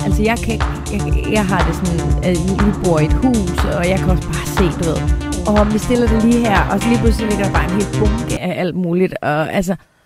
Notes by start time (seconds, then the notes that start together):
Already playing: D2 C3 F4
0.00 D3, closed hi-hat, cabasa
0.12 D3, kick, cabasa
0.25 F3, closed hi-hat, cabasa
0.36 F3, open hi-hat, cabasa
0.50 D3, closed hi-hat, cabasa
0.61 D3, kick, clap, cabasa
0.74 D4, cabasa
0.86 D3, open hi-hat, cabasa
0.99 D3, closed hi-hat, cabasa
1.11 D4, kick, cabasa
1.24 D4, closed hi-hat
1.36 G3, open hi-hat, cabasa
1.49 D3, closed hi-hat, cabasa
1.60 D3, kick, clap, cabasa
1.73 A3, closed hi-hat
1.85 D3, open hi-hat, cabasa
1.98 D3, closed hi-hat, cabasa
2.10 D3, kick, cabasa
2.23 F3, closed hi-hat, cabasa
2.35 F3, open hi-hat, cabasa
2.48 D3, closed hi-hat, cabasa
2.59 D3, kick, clap, cabasa
2.73 D4, cabasa
2.84 D3, open hi-hat, cabasa
2.97 D3, closed hi-hat, cabasa
3.09 D4, kick, cabasa
3.22 D4, closed hi-hat
3.34 G3, open hi-hat, cabasa
3.47 D3, closed hi-hat, cabasa
3.59 D3, kick, clap, cabasa
3.72 A3, closed hi-hat
3.83 D3, open hi-hat, cabasa
3.97 D3, closed hi-hat, cabasa
4.08 D3, kick, cabasa
4.21 F3, closed hi-hat, cabasa
4.33 F3, open hi-hat, cabasa
4.46 D3, closed hi-hat, cabasa
4.58 D3, kick, clap, cabasa
4.71 D4, closed hi-hat, cabasa
4.83 D3, open hi-hat, cabasa
4.96 D3, closed hi-hat, cabasa
5.07 D4, kick, cabasa
5.21 D4, closed hi-hat
5.32 F3, open hi-hat, cabasa
5.45 D3, closed hi-hat, cabasa
5.57 C3, kick, clap, cabasa
5.70 D3, closed hi-hat
5.82 F3, open hi-hat, cabasa
5.95 D4, closed hi-hat, cabasa
6.06 C3 G3 A#3 C4 D#4 A#4, kick, cabasa
6.20 D#3, closed hi-hat, cabasa
6.31 D3, open hi-hat, cabasa
6.44 C3 G3 C4 D#4 A#4, closed hi-hat, cabasa
6.56 C3, kick, clap, cabasa
6.69 C4, cabasa
6.81 F3 G3 C4 D#4 A#4, open hi-hat, cabasa
6.94 C3, closed hi-hat, cabasa
7.06 C4, kick, cabasa
7.19 G3 C4 D#4 A#4, closed hi-hat
7.30 F3, open hi-hat, cabasa
7.44 C3, closed hi-hat, cabasa
7.55 C3, kick, clap, cabasa
7.68 G3 C4 D#4 A#4, closed hi-hat
7.80 C3, open hi-hat, cabasa
7.93 C3, closed hi-hat, cabasa
8.05 G3 C4 D#4 A#4, kick, cabasa
8.18 D#3, closed hi-hat, cabasa
8.30 D3, open hi-hat, cabasa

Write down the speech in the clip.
Altså jeg kan ikke, jeg, jeg har det sådan, at vi bor i et hus, og jeg kan også bare se, du ved, og om vi stiller det lige her, og så lige pludselig ligger der bare en hel bunke af alt muligt, og altså,